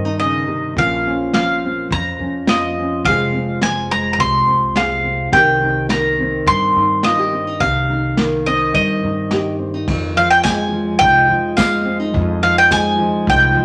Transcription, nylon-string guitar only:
0.00 0.73 G2 medium
0.00 0.76 D#3 medium
0.00 0.22 C4 medium
0.05 0.76 D#4 soft
0.19 0.47 C#3 soft
0.47 0.76 C3 medium
0.77 1.91 A#2 medium
0.77 1.35 F3 medium
0.77 1.64 C4 soft
0.77 1.05 C#4 medium
0.77 2.48 F4 medium
1.07 2.19 C#4 medium
1.35 3.02 F3 medium
1.65 3.07 C4 medium
1.91 3.05 F2 medium
2.20 2.77 C#4 soft
2.49 3.06 F4 medium
2.78 3.03 C#4 soft
3.06 5.34 F2 medium
3.06 3.61 F3 medium
3.06 3.90 G#3 medium
3.06 3.34 C4 medium
3.06 4.75 G#4 medium
3.35 4.48 C4 medium
3.63 5.30 F3 medium
3.91 5.33 G#3 medium
4.20 5.30 C3 medium
4.48 5.04 C4 medium
4.76 5.30 G#4 medium
5.05 5.34 C4 medium
5.32 5.89 C3 medium
5.32 5.89 D#3 medium
5.32 6.20 C4 medium
5.32 5.62 D#4 medium
5.32 7.04 G4 medium
5.63 6.76 D#4 medium
5.90 8.16 D#3 medium
6.20 7.33 C4 medium
6.48 7.58 G2 medium
6.77 7.32 D#4 medium
7.05 7.19 F4 medium
7.19 7.61 G4 medium
7.33 7.47 C4 soft
7.47 7.61 D#4 soft
7.62 8.18 C3 medium
7.90 9.03 D#4 medium
8.17 10.16 D#3 medium
8.47 9.58 C4 medium
8.74 9.84 G2 medium
9.04 9.59 D#4 medium
9.33 9.85 G4 medium
9.59 9.74 C4 soft
9.74 9.88 D#4 soft
9.88 12.13 F2 medium
10.16 10.72 F3 medium
10.45 11.58 G#3 medium
10.72 11.29 F3 medium
11.02 11.84 D#4 medium
11.29 12.42 F3 medium
11.58 12.70 G#3 medium
11.85 12.00 C4 medium
12.00 12.14 D#4 medium
12.14 13.65 F2 medium
12.42 12.98 F3 medium
12.71 13.65 G#3 medium
12.98 13.56 F3 medium
13.28 13.65 D#4 medium
13.56 13.65 F3 medium

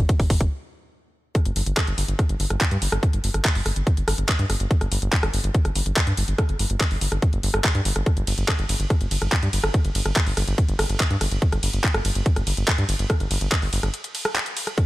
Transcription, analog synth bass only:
0.20 0.25 G1 medium
0.30 0.36 G1 loud
0.41 0.46 G1 loud
1.45 1.51 G1 medium
1.56 1.62 G1 loud
1.66 1.72 G1 medium
1.87 1.93 G1 medium
1.98 2.04 G1 loud
2.08 2.14 G1 loud
2.29 2.35 G1 medium
2.40 2.46 G1 loud
2.50 2.56 G1 medium
2.71 2.77 G2 medium
2.82 2.88 G1 loud
2.92 2.98 G1 medium
3.13 3.19 G1 medium
3.24 3.30 G1 loud
3.34 3.40 G1 medium
3.55 3.61 G1 medium
3.66 3.72 G1 loud
3.76 3.82 G1 loud
3.97 4.03 G1 medium
4.08 4.13 G1 loud
4.18 4.24 G1 medium
4.39 4.45 G2 medium
4.50 4.55 G1 loud
4.60 4.66 G1 medium
4.81 4.87 G1 medium
4.92 4.97 G1 loud
5.02 5.08 G1 medium
5.23 5.29 G1 medium
5.34 5.39 G1 loud
5.44 5.50 G1 loud
5.65 5.71 G1 medium
5.75 5.81 G1 loud
5.86 5.92 G1 medium
6.07 6.13 G2 medium
6.17 6.23 G1 loud
6.28 6.34 G1 medium
6.49 6.55 G1 medium
6.59 6.65 G1 loud
6.70 6.76 G1 loud
6.91 6.97 G1 medium
7.01 7.07 G1 loud
7.12 7.18 G1 loud
7.33 7.39 G1 medium
7.43 7.49 G1 loud
7.54 7.60 G1 medium
7.75 7.81 G2 medium
7.85 7.91 G1 loud
7.96 8.02 G1 loud
8.17 8.23 G1 medium
8.27 8.33 G1 loud
8.38 8.44 G1 medium
8.59 8.64 G1 medium
8.69 8.75 G1 loud
8.80 8.85 G1 loud
9.01 9.06 G1 medium
9.11 9.17 G1 loud
9.22 9.27 G1 medium
9.43 9.48 G2 medium
9.53 9.59 G1 loud
9.64 9.69 G1 medium
9.85 9.90 G1 medium
9.95 10.01 G1 loud
10.06 10.11 G1 medium
10.27 10.32 G1 medium
10.37 10.43 G1 loud
10.48 10.53 G1 loud
10.69 10.74 G1 medium
10.79 10.85 G1 loud
10.90 10.95 G1 medium
11.11 11.16 G2 medium
11.21 11.27 G1 loud
11.31 11.37 G1 medium
11.52 11.58 G1 medium
11.63 11.69 G1 loud
11.73 11.79 G1 medium
11.94 12.00 G1 medium
12.05 12.11 G1 loud
12.15 12.21 G1 loud
12.36 12.42 G1 medium
12.47 12.53 G1 loud
12.57 12.63 G1 medium
12.78 12.84 G2 medium
12.89 12.95 G1 loud
12.99 13.05 G1 medium
13.20 13.26 G1 medium
13.31 13.37 G1 loud
13.41 13.47 G1 medium
13.62 13.68 G1 medium
13.73 13.79 G1 loud
13.83 13.89 G1 loud

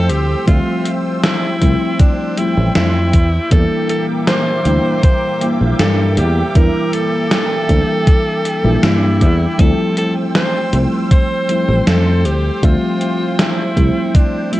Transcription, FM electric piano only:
0.00 0.46 F3 medium
0.00 0.47 G3 medium
0.00 0.48 A3 medium
0.00 0.48 C4 medium
0.00 1.63 E4 medium
0.46 1.56 F3 loud
0.46 1.57 G3 medium
0.46 1.57 A3 medium
0.46 1.57 C4 medium
0.46 1.58 E5 loud
1.61 2.33 F3 medium
1.61 2.33 G3 medium
1.61 2.33 A3 medium
1.61 2.33 C4 medium
1.61 2.34 E4 medium
2.37 3.11 F3 medium
2.37 3.11 G3 medium
2.37 3.11 A3 medium
2.37 3.12 C4 medium
2.37 3.12 E4 medium
3.50 4.60 E3 loud
3.50 4.61 G3 medium
3.50 4.61 A#3 medium
3.50 4.61 D4 medium
3.50 4.62 E4 loud
4.65 5.37 E3 medium
4.65 5.37 G3 medium
4.65 5.37 A#3 medium
4.65 5.37 D4 medium
4.65 5.38 E4 medium
5.40 6.50 E3 medium
5.40 6.51 G3 medium
5.40 6.51 A#3 medium
5.40 6.51 D4 medium
5.40 6.52 E4 medium
6.54 7.64 E3 loud
6.54 7.65 G3 medium
6.54 7.65 A#3 medium
6.54 7.65 D4 medium
6.54 7.66 E4 loud
7.69 8.40 E3 medium
7.69 8.41 G3 medium
7.69 8.41 A#3 medium
7.69 8.41 D4 medium
7.69 8.41 E4 medium
8.63 9.54 E3 medium
8.63 9.54 G3 medium
8.63 9.55 A#3 medium
8.63 9.55 D4 medium
8.63 9.55 E4 loud
9.57 10.68 F3 loud
9.57 10.68 G3 medium
9.57 10.68 A3 medium
9.57 10.69 C4 medium
9.57 10.69 E4 loud
10.73 11.44 F3 medium
10.73 11.44 G3 medium
10.73 11.45 A3 medium
10.73 11.45 C4 medium
10.73 11.45 E4 medium
11.48 12.58 F3 medium
11.48 12.58 G3 medium
11.48 12.59 A3 medium
11.48 12.59 C4 medium
11.48 12.59 E4 medium
12.61 13.72 F3 loud
12.61 13.72 G3 medium
12.61 13.72 A3 medium
12.61 13.73 C4 medium
12.61 13.73 E5 loud
13.76 14.48 F3 medium
13.76 14.48 G3 medium
13.76 14.48 A3 medium
13.76 14.48 C4 medium
13.76 14.49 E4 medium
14.52 14.60 F3 medium
14.52 14.60 G3 medium
14.52 14.60 A3 medium
14.52 14.60 C4 medium
14.52 14.60 E4 medium

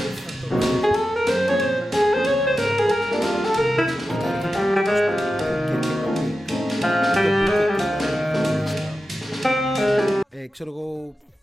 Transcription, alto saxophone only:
0.83 0.97 G#4 medium
0.95 1.15 A4 medium
1.16 1.30 A#4 medium
1.28 1.50 C5 medium
1.48 1.62 C#5 loud
1.61 1.80 C5 medium
1.81 1.95 F4 medium
1.93 2.15 G#4 medium
2.13 2.28 C5 loud
2.27 2.46 C#5 loud
2.47 2.60 C5 medium
2.58 2.81 A#4 medium
2.79 2.93 G#4 medium
2.92 3.12 A#4 loud
3.13 3.25 D4 medium
3.24 3.46 F4 medium
3.45 3.59 A4 loud
3.57 3.77 A#4 loud
3.78 3.84 E4 medium
4.23 4.41 F3 medium
4.43 4.57 F3 medium
4.56 4.75 G3 medium
4.76 4.81 G3 medium
4.87 5.10 G#3 medium
5.08 5.41 F3 medium
5.40 6.38 D#3 medium
6.83 7.13 F3 medium
7.16 7.50 G3 medium
7.48 7.70 G#3 medium
7.68 7.79 G3 medium
7.80 7.99 F3 medium
8.02 8.95 D#3 medium
9.45 9.80 C4 medium
9.78 10.00 G#3 medium
9.99 10.23 G3 medium

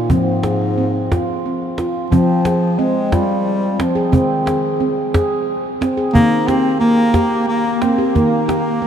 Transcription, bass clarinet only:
0.00 0.12 A#2 loud
0.10 1.45 G#2 medium
2.11 2.80 F3 loud
2.79 3.14 G#3 loud
3.13 3.83 G3 loud
3.82 4.16 F3 medium
4.14 5.14 D#3 medium
6.14 6.49 A#3 loud
6.47 6.79 C4 loud
6.80 7.43 A#3 loud
7.48 7.83 A#3 loud
7.82 8.17 C4 medium
8.16 8.86 A#3 loud

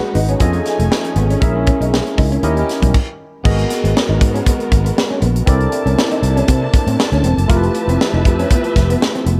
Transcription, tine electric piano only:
0.00 0.38 D#4 medium
0.00 0.38 F#4 medium
0.00 0.39 G#4 medium
0.00 0.39 B4 medium
0.00 0.39 F#5 medium
0.39 1.39 C#4 medium
0.39 1.40 F4 medium
0.39 1.40 G#4 medium
0.39 1.40 A4 medium
0.39 1.41 D#5 medium
1.40 2.41 C#4 medium
1.40 2.41 E4 medium
1.40 2.41 G#4 medium
1.40 2.42 A#4 medium
1.40 2.42 E5 medium
2.43 2.94 C#4 medium
2.43 2.94 E4 medium
2.43 2.94 G4 medium
2.43 2.95 A#4 medium
2.43 2.95 D#5 medium
3.44 5.43 B3 medium
3.44 5.43 F#4 medium
3.44 5.43 G#4 medium
3.44 5.44 A#4 medium
3.44 5.44 D#5 medium
5.46 7.45 C4 medium
5.46 7.45 E4 medium
5.46 7.46 A4 medium
5.46 7.46 A#4 medium
5.46 7.46 D5 medium
7.48 9.39 A3 medium
7.48 9.39 E4 medium
7.48 9.39 F4 medium
7.48 9.39 G4 medium
7.48 7.56 A#4 medium
7.56 9.39 B4 medium

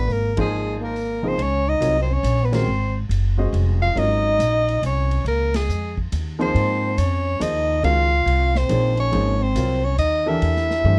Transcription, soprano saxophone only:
0.00 0.13 B4 medium
0.12 0.39 A#4 medium
0.40 0.79 G#4 medium
0.84 1.29 A#4 medium
1.28 1.44 C5 medium
1.42 1.70 C#5 loud
1.69 2.02 D#5 medium
2.02 2.15 C5 medium
2.13 2.47 C#5 loud
2.45 2.56 B4 medium
2.54 2.97 C5 medium
3.82 4.00 F5 loud
3.99 4.84 D#5 loud
4.86 5.24 C#5 medium
5.27 5.57 A#4 medium
5.56 5.98 G#4 medium
6.42 6.99 C5 medium
6.98 7.43 C#5 medium
7.42 7.84 D#5 medium
7.84 8.59 F5 loud
8.57 8.99 C5 medium
9.00 9.44 C#5 loud
9.43 9.86 C5 medium
9.84 9.98 C#5 medium
9.99 10.30 D#5 loud
10.28 10.99 E5 medium

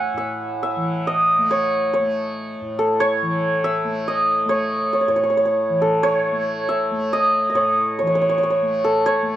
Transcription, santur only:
0.00 1.43 C#5 medium
0.00 0.17 E5 medium
0.00 2.11 F#5 medium
0.00 1.54 G#5 medium
0.18 0.62 E5 medium
0.63 1.13 E5 medium
1.07 3.46 D#5 medium
1.51 1.93 C#5 medium
1.93 3.00 C#5 medium
2.79 5.72 A4 medium
3.00 4.49 C#5 loud
3.64 4.14 E5 medium
4.08 6.46 D#5 medium
4.49 4.93 C#5 medium
4.93 5.01 C#5 medium
5.01 5.08 C#5 soft
5.08 5.16 C#5 medium
5.16 5.23 C#5 medium
5.23 5.29 C#5 medium
5.30 5.37 C#5 soft
5.37 5.45 C#5 medium
5.45 6.03 C#5 medium
5.82 8.74 A4 medium
6.03 7.55 C#5 medium
6.69 7.19 E5 medium
7.13 7.49 D#5 medium
7.50 9.36 D#5 soft
7.55 7.98 C#5 medium
7.99 8.07 C#5 medium
8.07 8.15 C#5 medium
8.15 8.21 C#5 medium
8.21 8.29 C#5 medium
8.29 8.38 C#5 medium
8.38 8.43 C#5 soft
8.43 8.50 C#5 medium
8.50 9.05 C#5 soft
8.84 9.36 A4 medium
9.06 9.36 C#5 loud

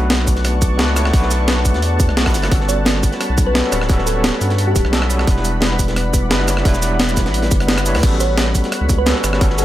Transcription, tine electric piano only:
0.00 0.75 A3 loud
0.00 0.76 B3 medium
0.00 0.77 D4 medium
0.00 0.78 F#4 medium
0.00 0.79 B4 loud
0.77 0.93 A3 medium
0.77 0.94 B3 medium
0.77 0.94 D4 medium
0.77 0.95 F#4 medium
0.77 0.95 B4 loud
0.95 1.09 A3 medium
0.95 1.11 B3 medium
0.95 1.12 D4 medium
0.95 1.12 F#4 medium
0.95 1.13 C#5 medium
1.10 2.13 A3 medium
1.10 2.14 B3 medium
1.10 2.15 D4 medium
1.15 2.16 F#4 medium
1.15 2.17 B4 loud
2.24 2.49 A3 medium
2.24 2.49 B3 medium
2.24 2.50 D4 medium
2.24 2.50 F#4 medium
2.24 2.50 B4 medium
2.48 3.51 G3 medium
2.48 3.52 B3 medium
2.48 3.53 C#4 medium
2.53 3.54 F#4 medium
2.53 3.55 A4 loud
3.53 3.69 G3 medium
3.53 3.70 B3 medium
3.53 3.70 C#4 medium
3.53 3.71 F#4 medium
3.53 3.71 A4 loud
3.71 3.85 G3 medium
3.71 3.87 B3 medium
3.71 3.88 C#4 medium
3.71 3.88 F#4 medium
3.71 3.88 B4 medium
3.86 4.89 G3 medium
3.86 4.90 B3 medium
3.86 4.91 C#4 medium
3.91 4.92 F#4 medium
3.91 4.93 A4 loud
4.91 5.07 G3 medium
4.91 5.08 B3 medium
4.91 5.08 C#4 medium
4.91 5.09 F#4 medium
4.91 5.09 A4 loud
5.09 5.23 G3 medium
5.09 5.25 B3 medium
5.09 5.26 C#4 medium
5.09 5.26 F#4 medium
5.09 5.26 B4 medium
5.24 6.27 G3 medium
5.24 6.28 B3 medium
5.24 6.29 D4 medium
5.29 6.30 E4 medium
5.29 6.31 B4 loud
6.29 6.45 G3 medium
6.29 6.46 B3 medium
6.29 6.46 D4 medium
6.29 6.46 E4 medium
6.29 6.47 B4 loud
6.46 6.61 G3 medium
6.46 6.62 B3 medium
6.46 6.63 D4 medium
6.46 6.64 E4 medium
6.46 6.64 C#5 medium
6.62 7.65 G3 medium
6.62 7.66 B3 medium
6.62 7.67 D4 medium
6.67 7.68 E4 medium
6.67 7.68 B4 loud
7.67 7.83 G3 medium
7.67 7.84 B3 medium
7.67 7.84 D4 medium
7.67 7.84 E4 medium
7.67 7.85 B4 loud
7.84 7.98 G3 medium
7.84 8.00 B3 medium
7.84 8.01 D4 medium
7.84 8.02 E4 medium
7.84 8.02 C#5 loud
7.99 9.03 G3 medium
7.99 9.04 B3 medium
7.99 9.05 C#4 medium
8.05 9.05 F#4 medium
8.05 9.06 A4 loud
9.05 9.21 G3 medium
9.05 9.21 B3 medium
9.05 9.22 C#4 medium
9.05 9.22 F#4 medium
9.05 9.23 A4 loud
9.22 9.36 G3 medium
9.22 9.38 B3 medium
9.22 9.39 C#4 medium
9.22 9.40 F#4 medium
9.22 9.40 B4 medium
9.38 9.65 G3 medium
9.38 9.65 B3 medium
9.38 9.65 C#4 medium
9.43 9.65 F#4 medium
9.43 9.65 A4 loud

